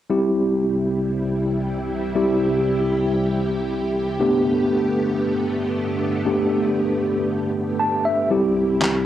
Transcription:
0.10 4.16 C2 medium
0.10 4.16 C3 medium
0.10 2.11 G3 medium
0.10 4.16 G3 medium
0.10 2.11 C4 medium
0.10 4.16 E4 medium
0.10 2.11 E4 medium
0.10 8.27 G4 medium
0.10 2.12 G4 medium
2.15 4.16 G3 medium
2.15 4.16 C4 medium
2.15 4.17 E4 medium
2.15 4.17 G4 medium
4.20 8.27 G2 medium
4.20 8.27 D3 medium
4.20 6.21 A3 medium
4.20 8.27 A3 medium
4.20 6.21 B3 medium
4.20 8.27 B3 medium
4.20 6.22 D4 medium
4.20 6.22 G4 medium
6.25 8.26 A3 medium
6.25 8.27 B3 medium
6.25 8.27 D4 medium
6.25 8.27 G4 medium
7.79 8.03 A5 medium
8.05 8.29 E5 medium
8.30 9.05 C2 medium
8.30 9.05 C3 medium
8.30 9.05 G3 medium
8.30 9.05 C4 medium
8.30 9.05 E4 medium
8.30 9.05 G4 medium
8.81 snare medium
8.81 clap loud

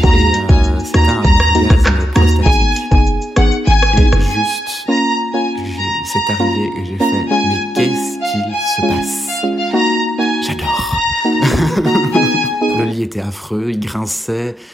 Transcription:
0.03 0.31 D#2 loud
0.03 0.20 A#3 loud
0.03 0.20 D#4 medium
0.03 0.21 F#4 loud
0.03 0.26 A#5 loud
0.03 kick loud
0.03 shaker medium
0.19 shaker medium
0.34 closed hi-hat medium
0.34 shaker medium
0.49 0.76 C#2 loud
0.49 0.66 A#3 medium
0.49 0.66 D#4 medium
0.49 0.66 F#4 medium
0.49 0.60 G#5 medium
0.49 kick loud
0.49 shaker medium
0.64 shaker medium
0.79 shaker medium
0.94 1.08 D#2 medium
0.94 1.11 A#3 medium
0.94 1.11 D#4 medium
0.94 1.11 F#4 medium
0.94 1.06 A#5 medium
0.94 cross-stick loud
0.94 closed hi-hat medium
0.94 shaker medium
1.09 shaker medium
1.25 1.66 D#2 loud
1.25 1.68 A#5 loud
1.25 kick loud
1.25 shaker medium
1.40 cross-stick loud
1.40 shaker soft
1.55 1.72 A#3 medium
1.55 1.72 D#4 medium
1.55 1.72 F#4 loud
1.55 closed hi-hat medium
1.55 shaker soft
1.70 2.12 C#2 medium
1.70 kick loud
1.70 cross-stick loud
1.70 shaker medium
1.85 cross-stick loud
1.85 clap loud
1.85 shaker medium
2.00 shaker medium
2.15 2.43 D#2 loud
2.15 2.32 A#3 medium
2.15 2.32 D#4 medium
2.15 2.33 F#4 medium
2.15 2.27 A#5 medium
2.15 cross-stick loud
2.15 closed hi-hat medium
2.15 shaker medium
2.31 shaker medium
2.45 2.73 G#1 loud
2.45 2.62 B3 loud
2.45 2.63 D#4 medium
2.45 2.63 G#4 loud
2.45 2.69 G#5 loud
2.45 kick loud
2.45 shaker medium
2.61 shaker medium
2.76 closed hi-hat medium
2.76 shaker medium
2.91 3.19 F#1 medium
2.91 3.08 B3 medium
2.91 3.08 D#4 medium
2.91 3.08 G#4 medium
2.91 3.03 G#5 medium
2.91 kick loud
2.91 shaker medium
3.07 shaker medium
3.22 shaker medium
3.36 3.51 G#1 medium
3.36 3.53 B3 medium
3.36 3.54 D#4 medium
3.36 3.54 G#4 medium
3.36 3.48 F#5 medium
3.36 cross-stick loud
3.36 closed hi-hat medium
3.36 shaker medium
3.52 shaker medium
3.67 4.09 G#1 loud
3.67 4.10 G#5 loud
3.67 shaker medium
3.82 cross-stick loud
3.82 shaker soft
3.97 4.14 B3 medium
3.97 4.14 D#4 medium
3.97 4.14 G#4 medium
3.97 kick medium
3.97 closed hi-hat medium
3.97 shaker soft
4.12 4.26 F#1 loud
4.12 cross-stick loud
4.12 shaker medium
4.28 4.71 G#5 medium
4.88 5.05 A#3 loud
4.88 5.05 C#4 medium
4.88 5.05 F4 loud
4.88 5.11 A#5 medium
5.34 5.51 A#3 medium
5.34 5.51 C#4 medium
5.34 5.51 F4 medium
5.34 5.45 G#5 medium
5.79 5.91 A#5 medium
6.10 6.52 A#5 medium
6.39 6.56 A#3 medium
6.39 6.57 C#4 medium
6.39 6.57 F4 medium
7.00 7.28 A#3 medium
7.00 7.28 C#4 medium
7.00 7.28 F4 medium
7.00 7.12 A#5 medium
7.30 7.47 G#3 medium
7.30 7.48 C#4 medium
7.30 7.48 F4 loud
7.30 7.54 G#5 medium
7.76 7.93 G#3 medium
7.76 7.93 C#4 medium
7.76 7.93 F4 medium
7.76 7.88 G#5 medium
8.22 8.33 F5 medium
8.52 8.95 G#5 medium
8.82 8.99 G#3 medium
8.82 8.99 C#4 medium
8.82 8.99 F4 medium
9.28 9.39 F5 medium
9.43 9.71 G#3 medium
9.43 9.71 C#4 medium
9.43 9.71 F4 medium
9.58 9.70 F5 medium
9.73 9.90 A#3 medium
9.73 9.90 D#4 medium
9.73 9.90 F#4 loud
9.73 9.96 A#5 loud
10.18 10.35 A#3 medium
10.18 10.36 D#4 medium
10.18 10.36 F#4 medium
10.18 10.30 G#5 medium
10.64 10.76 A#5 medium
10.94 11.37 A#5 loud
11.24 11.41 A#3 medium
11.24 11.42 D#4 medium
11.24 11.42 F#4 medium
11.85 12.13 A#3 medium
11.85 12.13 D#4 medium
11.85 12.13 F#4 medium
11.85 11.97 A#5 medium
12.15 12.32 B3 medium
12.15 12.33 D#4 medium
12.15 12.33 G#4 loud
12.15 12.38 G#5 loud
12.61 12.78 B3 medium
12.61 12.78 D#4 medium
12.61 12.78 G#4 medium
12.61 12.72 G#5 medium

